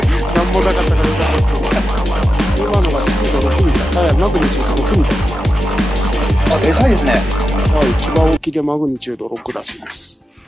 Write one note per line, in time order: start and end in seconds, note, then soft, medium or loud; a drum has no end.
0.00 0.35 G1 loud
0.00 8.37 G3 medium
0.00 8.37 D4 medium
0.00 8.37 A4 medium
0.00 1.37 A#4 loud
0.00 kick loud
0.00 closed hi-hat loud
0.00 closed hi-hat medium
0.00 shaker soft
0.11 snare medium
0.19 closed hi-hat medium
0.19 shaker soft
0.28 snare soft
0.28 shaker medium
0.36 0.86 G1 medium
0.36 snare loud
0.36 closed hi-hat loud
0.36 closed hi-hat medium
0.36 shaker soft
0.53 closed hi-hat medium
0.53 open hi-hat medium
0.53 shaker soft
0.62 snare soft
0.70 snare loud
0.70 closed hi-hat medium
0.70 shaker soft
0.79 snare loud
0.79 closed hi-hat medium
0.87 1.20 G2 loud
0.87 kick loud
0.87 snare soft
0.87 closed hi-hat medium
0.87 shaker soft
0.96 snare medium
1.04 snare loud
1.04 closed hi-hat loud
1.04 closed hi-hat medium
1.04 shaker medium
1.13 snare soft
1.21 1.37 D2 loud
1.21 snare medium
1.21 closed hi-hat medium
1.21 shaker soft
1.30 snare soft
1.38 2.22 G1 loud
1.38 4.08 C5 medium
1.38 kick loud
1.38 closed hi-hat medium
1.38 shaker soft
1.46 snare soft
1.55 closed hi-hat medium
1.55 shaker soft
1.63 snare medium
1.63 shaker medium
1.72 snare loud
1.72 closed hi-hat loud
1.72 closed hi-hat medium
1.72 shaker soft
1.89 closed hi-hat medium
1.89 shaker soft
1.97 snare soft
2.06 closed hi-hat medium
2.06 shaker soft
2.14 snare soft
2.23 3.06 G1 loud
2.23 kick loud
2.23 closed hi-hat medium
2.32 snare soft
2.39 snare loud
2.39 closed hi-hat medium
2.39 shaker medium
2.48 kick medium
2.48 snare soft
2.56 closed hi-hat medium
2.56 shaker soft
2.73 kick loud
2.73 closed hi-hat medium
2.73 shaker soft
2.82 snare medium
2.91 closed hi-hat medium
2.91 shaker soft
2.99 snare soft
2.99 shaker medium
3.08 3.40 G1 loud
3.08 snare loud
3.08 closed hi-hat loud
3.08 closed hi-hat medium
3.08 shaker soft
3.24 snare loud
3.24 closed hi-hat medium
3.24 open hi-hat medium
3.24 shaker soft
3.33 snare soft
3.41 4.08 D2 loud
3.41 closed hi-hat medium
3.41 shaker soft
3.50 snare medium
3.58 kick loud
3.58 snare soft
3.58 closed hi-hat medium
3.58 shaker soft
3.67 snare medium
3.75 snare loud
3.75 closed hi-hat medium
3.75 shaker medium
3.84 snare soft
3.92 snare medium
3.92 closed hi-hat medium
3.92 shaker soft
4.01 snare soft
4.09 4.93 G1 loud
4.09 6.79 A#4 medium
4.09 kick loud
4.09 closed hi-hat medium
4.09 shaker soft
4.17 snare medium
4.26 closed hi-hat medium
4.26 shaker soft
4.34 snare soft
4.34 shaker medium
4.43 snare loud
4.43 closed hi-hat medium
4.43 shaker medium
4.60 closed hi-hat medium
4.60 shaker soft
4.69 snare soft
4.77 closed hi-hat medium
4.77 shaker soft
4.85 snare soft
4.94 5.77 G1 loud
4.94 kick loud
4.94 closed hi-hat medium
5.03 snare soft
5.11 snare loud
5.11 closed hi-hat medium
5.11 shaker medium
5.19 kick medium
5.19 snare soft
5.28 closed hi-hat medium
5.28 shaker soft
5.45 kick loud
5.45 closed hi-hat medium
5.45 shaker medium
5.54 snare medium
5.62 closed hi-hat medium
5.62 shaker soft
5.70 snare soft
5.70 shaker medium
5.79 6.28 G1 loud
5.79 snare loud
5.79 closed hi-hat loud
5.79 shaker medium
5.96 closed hi-hat medium
5.96 open hi-hat medium
5.96 shaker soft
6.04 snare soft
6.13 snare loud
6.13 closed hi-hat medium
6.13 shaker medium
6.21 snare loud
6.21 closed hi-hat medium
6.29 6.62 G2 medium
6.29 kick loud
6.29 snare soft
6.29 closed hi-hat medium
6.29 shaker soft
6.39 snare medium
6.47 snare loud
6.47 closed hi-hat loud
6.47 shaker medium
6.55 snare soft
6.63 6.79 D2 loud
6.63 snare medium
6.63 closed hi-hat medium
6.63 shaker soft
6.72 snare soft
6.80 7.64 G1 loud
6.80 8.37 D5 medium
6.80 kick loud
6.80 closed hi-hat loud
6.80 closed hi-hat medium
6.80 shaker medium
6.89 snare soft
6.97 closed hi-hat medium
6.97 shaker soft
7.05 snare medium
7.05 shaker medium
7.14 snare loud
7.14 closed hi-hat medium
7.14 closed hi-hat loud
7.14 shaker medium
7.30 closed hi-hat medium
7.30 shaker soft
7.40 snare soft
7.48 closed hi-hat loud
7.48 closed hi-hat medium
7.48 shaker medium
7.57 snare soft
7.65 8.37 G1 medium
7.65 kick loud
7.65 closed hi-hat medium
7.74 snare soft
7.82 snare loud
7.82 closed hi-hat loud
7.82 shaker medium
7.90 kick medium
7.90 snare soft
7.99 closed hi-hat medium
7.99 shaker soft
8.16 kick loud
8.16 closed hi-hat loud
8.16 closed hi-hat medium
8.16 shaker medium
8.25 snare soft
8.33 closed hi-hat medium
8.33 shaker soft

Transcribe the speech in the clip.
なんもなかったからよかったですけど。今のが震度6みたい、あ、マグニチュード6みたいですね。うんあ、でかいですね。はい、千葉沖でマグニチュード6らしいです。